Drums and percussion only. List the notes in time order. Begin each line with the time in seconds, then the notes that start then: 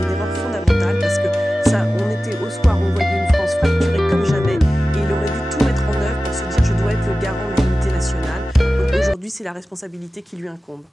0.02 ride
0.35 snare, ride
0.67 kick, ride
1.00 ride
1.33 ride
1.65 snare, ride
1.99 ride
2.32 ride
2.64 kick, ride
2.96 ride
3.29 kick, ride
3.64 snare
3.80 snare
4.12 mid tom
4.29 mid tom
4.45 floor tom
4.61 kick, ride
4.94 ride
5.27 ride
5.60 snare, ride
5.93 ride
6.25 ride
6.58 kick, ride
6.91 ride
7.24 ride
7.57 snare, ride
7.89 ride
8.23 snare, ride
8.55 kick, ride
8.88 ride